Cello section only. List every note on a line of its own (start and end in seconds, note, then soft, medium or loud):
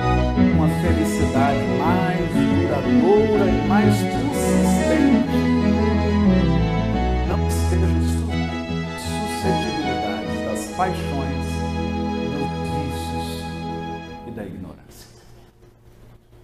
0.00 0.32 B2 medium
0.36 0.51 F#3 medium
0.52 0.86 E3 medium
0.85 1.02 A3 medium
1.02 1.34 G#3 medium
1.35 1.67 G#3 medium
1.68 2.00 F#3 medium
2.01 2.34 E3 medium
2.34 2.50 A3 medium
2.51 2.84 F#3 medium
2.84 3.00 B3 medium
3.01 3.32 A3 medium
3.33 3.65 A3 medium
3.65 3.97 G#3 medium
3.98 4.14 F#3 medium
4.14 4.21 E3 medium
4.31 4.78 F#3 medium
4.79 4.95 D#4 medium
4.95 5.12 C#4 medium
5.11 5.18 A3 medium
5.28 5.60 B3 medium
5.61 5.77 G#3 medium
5.77 5.93 A3 medium
5.93 6.26 G#3 medium
6.26 6.43 F#3 medium
6.42 6.76 E3 medium
6.77 6.93 A3 medium
6.94 7.27 F#3 medium
7.27 8.10 E3 medium
8.31 8.61 E2 medium
8.68 8.99 E2 soft
9.05 9.37 E2 soft
9.43 9.77 E2 medium
9.84 10.20 E2 medium
10.26 10.65 E2 soft
10.72 14.11 E2 soft